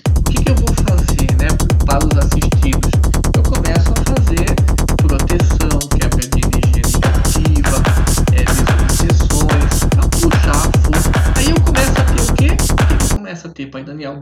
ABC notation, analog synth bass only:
X:1
M:4/4
L:1/16
Q:1/4=146
K:Dmix
V:1 name="Analog synth bass" clef=bass
z E,,, E,,, E,,, z E,,, E,,, E,,, z D,,, E,,, E,,, z E,,, E,,, E,,, | z E,,, E,,, E,,, z E,,, E,,, E,,, z E,,, E,,, E,,, z E,,, E,,, E,,, | z E,,, E,,, E,,, z E,,, E,,, E,,, z D,,, E,,, E,,, z E,,, E,,, E,,, | z E,,, E,,, E,,, z E,,, E,,, E,,, z D,,, E,,, E,,, z E,,, F,,, E,,, |
z E,,, E,,, E,,, z E,,, E,,, E,,, z D,,, E,,, E,,, z E,,, E,,, E,,, | z E,,, E,,, E,,, z E,,, E,,, E,,, z E,,, E,,, E,,, z E,,, E,,, E,,, | z E,,, E,,, E,,, z E,,, E,,, E,,, z D,,, E,,, E,,, z E,,, E,,, E,,, | z E,,, E,,, E,,, z E,,, E,,, E,,, z D,,, E,,, E,,, z E,,, F,,, E,,, |]